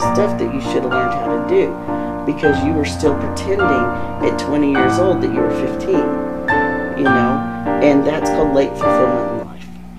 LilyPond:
\new Staff \with { instrumentName = "Grand piano" } { \time 4/4 \key bes \major \tempo 4 = 52 << { <d'' bes'' d'''>8. <f'' d''' f'''>4~ <f'' d''' f'''>16 <g'' g'''>4 <f'' d''' f'''>4 | <fis'' d''' fis'''>4. <a'' a'''>8 <g'' d''' g'''>4. <d'' d'''>8 | } \\ { <bes,, bes,>8 <bes d' f'>8 <bes d' f'>8 <bes d' f'>8 f,8 <bes d' f'>8 <bes d' f'>8 <bes d' f'>8 | <a,, a,>8 <c' d' a'>8 <c' d' a'>8 <c' d' a'>8 bes,8 <bes d' g'>8 <bes d' g'>8 <bes d' g'>8 | } >> }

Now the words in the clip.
stuff that you should have learned how to do because you were still pretending at 20 years old that you were 15 you know? And that's called late fulfillment in life.